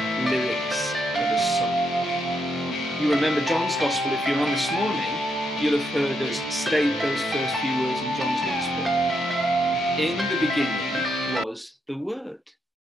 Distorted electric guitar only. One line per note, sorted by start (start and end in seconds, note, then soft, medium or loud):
0.00 0.24 A2 medium
0.00 0.25 E3 medium
0.00 0.25 A3 loud
0.26 0.47 A2 medium
0.26 0.48 E3 medium
0.26 0.49 A3 medium
0.47 1.13 D3 medium
0.47 1.14 A3 loud
0.47 1.13 D4 loud
1.14 1.37 D3 medium
1.14 1.36 A3 medium
1.14 1.35 D4 medium
1.37 2.02 F2 medium
1.37 2.03 C3 loud
1.37 2.02 F3 loud
2.03 2.68 F2 medium
2.03 2.69 C3 medium
2.03 2.68 F3 medium
2.70 3.13 F2 medium
2.70 3.13 C3 medium
2.70 3.14 F3 loud
3.14 3.79 C3 loud
3.14 3.80 G3 loud
3.14 3.79 C4 loud
3.81 4.45 C3 medium
3.81 4.46 G3 medium
3.81 4.45 C4 medium
4.46 4.89 C3 medium
4.46 4.90 G3 medium
4.46 4.90 C4 loud
4.91 5.55 D3 loud
4.91 5.58 A3 loud
4.91 5.55 D4 loud
5.57 6.21 D3 medium
5.57 6.24 A3 medium
5.57 6.21 D4 medium
6.23 6.65 D3 medium
6.23 6.68 A3 medium
6.23 6.67 D4 medium
6.66 7.31 A2 medium
6.66 7.32 E3 medium
6.66 7.32 A3 loud
7.33 7.54 A2 medium
7.33 7.54 E3 medium
7.33 7.56 A3 medium
7.54 8.19 D3 medium
7.54 8.19 A3 medium
7.54 8.19 D4 loud
8.20 8.42 D3 medium
8.20 8.41 A3 medium
8.20 8.41 D4 medium
8.43 9.06 F2 medium
8.43 9.07 C3 loud
8.43 9.07 F3 loud
9.08 9.71 F2 medium
9.08 9.72 C3 medium
9.08 9.72 F3 medium
9.72 10.15 F2 medium
9.72 10.14 C3 medium
9.72 10.16 F3 medium
10.15 10.80 C3 medium
10.15 10.80 G3 loud
10.15 10.79 C4 loud
10.80 11.44 C3 medium
10.80 11.44 G3 medium
10.80 11.44 C4 medium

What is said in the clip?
lyrics of a song? You remember John's gospel, if you're on this morning, you'll have heard us state those first few words in John's gospel. In the beginning was the word.